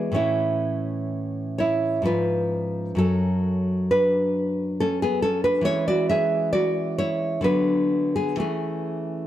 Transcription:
0, 0, Header, 1, 2, 480
1, 0, Start_track
1, 0, Key_signature, 3, "major"
1, 0, Tempo, 974026
1, 75, Time_signature, 3, 2, 24, 8
1, 552, Tempo, 928793
1, 1992, Tempo, 875912
1, 3432, Tempo, 910470
1, 3912, Tempo, 961538
1, 4392, Tempo, 1022147
1, 4796, End_track
2, 0, Start_track
2, 0, Title_t, "Nylon-string guitar"
2, 0, Program_c, 0, 24
2, 0, Note_on_c, 0, 52, 80
2, 0, Note_on_c, 0, 56, 63
2, 0, Note_on_c, 0, 59, 62
2, 0, Note_on_c, 0, 68, 63
2, 0, Note_on_c, 0, 74, 88
2, 55, Note_off_c, 0, 56, 0
2, 57, Note_off_c, 0, 52, 0
2, 57, Note_on_c, 0, 45, 64
2, 63, Note_on_c, 0, 52, 51
2, 65, Note_off_c, 0, 74, 0
2, 69, Note_on_c, 0, 61, 53
2, 70, Note_off_c, 0, 59, 0
2, 72, Note_on_c, 0, 73, 92
2, 76, Note_off_c, 0, 68, 0
2, 78, Note_on_c, 0, 64, 74
2, 773, Note_off_c, 0, 73, 0
2, 776, Note_off_c, 0, 64, 0
2, 792, Note_on_c, 0, 73, 93
2, 800, Note_on_c, 0, 64, 72
2, 1007, Note_off_c, 0, 45, 0
2, 1010, Note_off_c, 0, 52, 0
2, 1013, Note_off_c, 0, 61, 0
2, 1016, Note_on_c, 0, 44, 62
2, 1023, Note_off_c, 0, 64, 0
2, 1023, Note_on_c, 0, 53, 51
2, 1026, Note_off_c, 0, 73, 0
2, 1029, Note_on_c, 0, 61, 54
2, 1035, Note_on_c, 0, 71, 96
2, 1040, Note_on_c, 0, 65, 72
2, 1490, Note_off_c, 0, 44, 0
2, 1493, Note_off_c, 0, 53, 0
2, 1495, Note_off_c, 0, 71, 0
2, 1496, Note_off_c, 0, 61, 0
2, 1496, Note_off_c, 0, 65, 0
2, 1497, Note_on_c, 0, 42, 64
2, 1505, Note_on_c, 0, 54, 60
2, 1516, Note_on_c, 0, 69, 94
2, 1521, Note_on_c, 0, 61, 75
2, 1973, Note_off_c, 0, 69, 0
2, 1975, Note_off_c, 0, 61, 0
2, 1993, Note_on_c, 0, 71, 95
2, 1999, Note_on_c, 0, 62, 67
2, 2466, Note_off_c, 0, 62, 0
2, 2466, Note_off_c, 0, 71, 0
2, 2484, Note_on_c, 0, 69, 102
2, 2489, Note_on_c, 0, 61, 77
2, 2596, Note_off_c, 0, 61, 0
2, 2601, Note_off_c, 0, 69, 0
2, 2604, Note_on_c, 0, 68, 95
2, 2610, Note_on_c, 0, 59, 75
2, 2712, Note_off_c, 0, 68, 0
2, 2714, Note_on_c, 0, 69, 101
2, 2715, Note_off_c, 0, 59, 0
2, 2722, Note_on_c, 0, 61, 77
2, 2828, Note_off_c, 0, 61, 0
2, 2830, Note_off_c, 0, 69, 0
2, 2832, Note_on_c, 0, 71, 100
2, 2840, Note_on_c, 0, 62, 82
2, 2920, Note_off_c, 0, 42, 0
2, 2924, Note_off_c, 0, 54, 0
2, 2927, Note_on_c, 0, 52, 82
2, 2934, Note_on_c, 0, 56, 63
2, 2943, Note_off_c, 0, 62, 0
2, 2945, Note_off_c, 0, 71, 0
2, 2945, Note_on_c, 0, 61, 68
2, 2948, Note_on_c, 0, 73, 126
2, 2955, Note_on_c, 0, 64, 89
2, 3063, Note_off_c, 0, 64, 0
2, 3067, Note_off_c, 0, 73, 0
2, 3071, Note_on_c, 0, 74, 110
2, 3080, Note_on_c, 0, 66, 85
2, 3185, Note_off_c, 0, 66, 0
2, 3189, Note_off_c, 0, 74, 0
2, 3191, Note_on_c, 0, 76, 107
2, 3196, Note_on_c, 0, 68, 93
2, 3419, Note_off_c, 0, 68, 0
2, 3423, Note_off_c, 0, 76, 0
2, 3427, Note_on_c, 0, 74, 106
2, 3436, Note_on_c, 0, 66, 77
2, 3656, Note_off_c, 0, 66, 0
2, 3658, Note_off_c, 0, 74, 0
2, 3669, Note_on_c, 0, 73, 106
2, 3674, Note_on_c, 0, 64, 83
2, 3878, Note_off_c, 0, 52, 0
2, 3882, Note_off_c, 0, 56, 0
2, 3887, Note_off_c, 0, 61, 0
2, 3893, Note_on_c, 0, 50, 67
2, 3897, Note_off_c, 0, 64, 0
2, 3899, Note_on_c, 0, 54, 59
2, 3901, Note_off_c, 0, 73, 0
2, 3907, Note_on_c, 0, 59, 54
2, 3911, Note_on_c, 0, 71, 100
2, 3916, Note_on_c, 0, 62, 73
2, 4249, Note_off_c, 0, 62, 0
2, 4252, Note_off_c, 0, 71, 0
2, 4266, Note_off_c, 0, 59, 0
2, 4267, Note_on_c, 0, 68, 86
2, 4272, Note_on_c, 0, 59, 67
2, 4367, Note_off_c, 0, 50, 0
2, 4370, Note_off_c, 0, 54, 0
2, 4372, Note_on_c, 0, 52, 64
2, 4381, Note_on_c, 0, 57, 51
2, 4382, Note_off_c, 0, 68, 0
2, 4385, Note_off_c, 0, 59, 0
2, 4388, Note_on_c, 0, 68, 80
2, 4395, Note_on_c, 0, 61, 62
2, 4796, Note_off_c, 0, 52, 0
2, 4796, Note_off_c, 0, 57, 0
2, 4796, Note_off_c, 0, 61, 0
2, 4796, Note_off_c, 0, 68, 0
2, 4796, End_track
0, 0, End_of_file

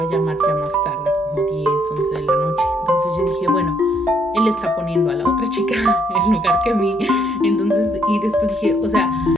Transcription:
0, 0, Header, 1, 3, 480
1, 0, Start_track
1, 0, Key_signature, 0, "major"
1, 0, Tempo, 613497
1, 1300, Time_signature, 3, 2, 24, 8
1, 1776, Tempo, 598802
1, 4656, Tempo, 614754
1, 7387, End_track
2, 0, Start_track
2, 0, Title_t, "Celesta"
2, 0, Program_c, 0, 8
2, 0, Note_on_c, 0, 71, 74
2, 0, Note_on_c, 0, 83, 74
2, 98, Note_on_c, 0, 67, 64
2, 288, Note_off_c, 0, 83, 0
2, 315, Note_on_c, 0, 86, 70
2, 339, Note_on_c, 0, 74, 68
2, 579, Note_on_c, 0, 83, 67
2, 821, Note_off_c, 0, 71, 0
2, 821, Note_off_c, 0, 74, 0
2, 830, Note_on_c, 0, 74, 68
2, 1019, Note_off_c, 0, 86, 0
2, 1061, Note_off_c, 0, 67, 0
2, 1073, Note_on_c, 0, 67, 60
2, 1299, Note_on_c, 0, 69, 75
2, 1299, Note_on_c, 0, 84, 75
2, 1303, Note_off_c, 0, 83, 0
2, 1307, Note_off_c, 0, 67, 0
2, 1307, Note_off_c, 0, 74, 0
2, 1551, Note_on_c, 0, 67, 60
2, 1788, Note_on_c, 0, 72, 66
2, 1788, Note_on_c, 0, 86, 80
2, 1790, Note_off_c, 0, 84, 0
2, 2027, Note_on_c, 0, 81, 72
2, 2258, Note_off_c, 0, 69, 0
2, 2262, Note_off_c, 0, 72, 0
2, 2268, Note_on_c, 0, 84, 81
2, 2272, Note_on_c, 0, 72, 71
2, 2280, Note_off_c, 0, 86, 0
2, 2506, Note_off_c, 0, 67, 0
2, 2515, Note_on_c, 0, 67, 64
2, 2735, Note_off_c, 0, 84, 0
2, 2744, Note_off_c, 0, 81, 0
2, 2744, Note_on_c, 0, 84, 84
2, 2746, Note_off_c, 0, 72, 0
2, 2747, Note_off_c, 0, 67, 0
2, 2751, Note_on_c, 0, 62, 73
2, 2996, Note_on_c, 0, 65, 66
2, 3186, Note_off_c, 0, 84, 0
2, 3219, Note_on_c, 0, 76, 71
2, 3227, Note_on_c, 0, 81, 62
2, 3459, Note_on_c, 0, 86, 73
2, 3685, Note_off_c, 0, 76, 0
2, 3695, Note_on_c, 0, 76, 72
2, 3698, Note_off_c, 0, 62, 0
2, 3905, Note_off_c, 0, 81, 0
2, 3917, Note_off_c, 0, 65, 0
2, 3927, Note_on_c, 0, 65, 64
2, 4167, Note_on_c, 0, 84, 83
2, 4169, Note_off_c, 0, 65, 0
2, 4173, Note_off_c, 0, 76, 0
2, 4174, Note_off_c, 0, 86, 0
2, 4178, Note_on_c, 0, 60, 76
2, 4421, Note_on_c, 0, 67, 62
2, 4621, Note_off_c, 0, 84, 0
2, 4650, Note_on_c, 0, 86, 86
2, 4658, Note_off_c, 0, 60, 0
2, 4659, Note_off_c, 0, 67, 0
2, 4665, Note_on_c, 0, 77, 74
2, 4881, Note_on_c, 0, 83, 78
2, 4897, Note_off_c, 0, 86, 0
2, 5130, Note_on_c, 0, 86, 89
2, 5132, Note_off_c, 0, 83, 0
2, 5143, Note_off_c, 0, 77, 0
2, 5152, Note_on_c, 0, 77, 77
2, 5383, Note_on_c, 0, 67, 65
2, 5614, Note_on_c, 0, 84, 76
2, 5615, Note_off_c, 0, 67, 0
2, 5616, Note_on_c, 0, 60, 76
2, 5618, Note_off_c, 0, 77, 0
2, 5622, Note_off_c, 0, 86, 0
2, 5860, Note_on_c, 0, 64, 66
2, 6093, Note_on_c, 0, 74, 70
2, 6336, Note_off_c, 0, 84, 0
2, 6346, Note_on_c, 0, 84, 69
2, 6574, Note_off_c, 0, 60, 0
2, 6577, Note_off_c, 0, 74, 0
2, 6586, Note_on_c, 0, 74, 66
2, 6821, Note_off_c, 0, 64, 0
2, 6829, Note_on_c, 0, 64, 58
2, 7053, Note_off_c, 0, 84, 0
2, 7063, Note_off_c, 0, 64, 0
2, 7063, Note_on_c, 0, 84, 82
2, 7064, Note_off_c, 0, 74, 0
2, 7073, Note_on_c, 0, 60, 73
2, 7311, Note_on_c, 0, 64, 64
2, 7387, Note_off_c, 0, 60, 0
2, 7387, Note_off_c, 0, 64, 0
2, 7387, Note_off_c, 0, 84, 0
2, 7387, End_track
3, 0, Start_track
3, 0, Title_t, "Ambient pad"
3, 0, Program_c, 1, 92
3, 7059, Note_on_c, 1, 52, 67
3, 7061, Note_on_c, 1, 50, 76
3, 7063, Note_on_c, 1, 60, 75
3, 7387, Note_off_c, 1, 50, 0
3, 7387, Note_off_c, 1, 52, 0
3, 7387, Note_off_c, 1, 60, 0
3, 7387, End_track
0, 0, End_of_file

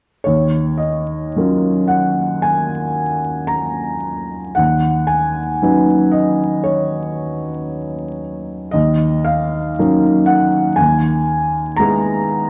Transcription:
0, 0, Header, 1, 2, 480
1, 0, Start_track
1, 0, Key_signature, -6, "minor"
1, 0, Tempo, 1107011
1, 108, Time_signature, 4, 2, 24, 8
1, 1069, Tempo, 1056338
1, 2509, Tempo, 1034483
1, 4429, Tempo, 1010101
1, 5721, End_track
2, 0, Start_track
2, 0, Title_t, "Grand piano"
2, 0, Program_c, 0, 0
2, 104, Note_on_c, 0, 73, 52
2, 115, Note_on_c, 0, 39, 33
2, 201, Control_c, 0, 64, 127
2, 336, Note_on_c, 0, 75, 44
2, 346, Note_off_c, 0, 73, 0
2, 579, Note_off_c, 0, 39, 0
2, 591, Note_on_c, 0, 54, 25
2, 594, Note_on_c, 0, 61, 25
2, 595, Note_on_c, 0, 65, 25
2, 598, Note_on_c, 0, 70, 26
2, 813, Note_on_c, 0, 78, 50
2, 825, Note_off_c, 0, 75, 0
2, 1050, Note_on_c, 0, 80, 54
2, 1060, Note_off_c, 0, 78, 0
2, 1526, Note_on_c, 0, 82, 56
2, 1543, Note_off_c, 0, 80, 0
2, 2012, Note_off_c, 0, 54, 0
2, 2014, Note_off_c, 0, 61, 0
2, 2014, Note_off_c, 0, 65, 0
2, 2016, Note_off_c, 0, 70, 0
2, 2016, Note_on_c, 0, 78, 57
2, 2017, Note_off_c, 0, 82, 0
2, 2026, Note_on_c, 0, 39, 32
2, 2038, Control_c, 0, 64, 0
2, 2114, Control_c, 0, 64, 127
2, 2252, Note_on_c, 0, 80, 55
2, 2262, Note_off_c, 0, 78, 0
2, 2491, Note_off_c, 0, 39, 0
2, 2504, Note_on_c, 0, 54, 26
2, 2505, Note_on_c, 0, 71, 28
2, 2506, Note_on_c, 0, 61, 25
2, 2506, Note_on_c, 0, 63, 26
2, 2732, Note_on_c, 0, 75, 53
2, 2741, Note_off_c, 0, 80, 0
2, 2974, Note_on_c, 0, 73, 46
2, 2979, Note_off_c, 0, 75, 0
2, 3700, Note_off_c, 0, 73, 0
2, 3928, Note_off_c, 0, 54, 0
2, 3929, Note_off_c, 0, 61, 0
2, 3929, Note_off_c, 0, 63, 0
2, 3929, Note_off_c, 0, 71, 0
2, 3937, Note_on_c, 0, 75, 59
2, 3948, Note_on_c, 0, 39, 40
2, 3956, Control_c, 0, 64, 0
2, 4032, Control_c, 0, 64, 127
2, 4185, Note_off_c, 0, 75, 0
2, 4185, Note_on_c, 0, 77, 58
2, 4413, Note_off_c, 0, 39, 0
2, 4438, Note_on_c, 0, 54, 31
2, 4439, Note_on_c, 0, 61, 26
2, 4440, Note_on_c, 0, 63, 29
2, 4440, Note_on_c, 0, 70, 30
2, 4661, Note_on_c, 0, 78, 57
2, 4662, Note_off_c, 0, 77, 0
2, 4890, Note_off_c, 0, 54, 0
2, 4891, Note_off_c, 0, 61, 0
2, 4891, Note_off_c, 0, 63, 0
2, 4891, Note_off_c, 0, 70, 0
2, 4898, Note_on_c, 0, 80, 58
2, 4902, Note_off_c, 0, 78, 0
2, 4911, Note_on_c, 0, 39, 37
2, 4913, Control_c, 0, 64, 0
2, 4996, Control_c, 0, 64, 127
2, 5370, Note_off_c, 0, 39, 0
2, 5376, Note_on_c, 0, 82, 75
2, 5378, Note_off_c, 0, 80, 0
2, 5389, Note_on_c, 0, 56, 30
2, 5391, Note_on_c, 0, 59, 29
2, 5393, Note_on_c, 0, 64, 30
2, 5394, Note_on_c, 0, 68, 34
2, 5721, Note_off_c, 0, 56, 0
2, 5721, Note_off_c, 0, 59, 0
2, 5721, Note_off_c, 0, 64, 0
2, 5721, Note_off_c, 0, 68, 0
2, 5721, Note_off_c, 0, 82, 0
2, 5721, End_track
0, 0, End_of_file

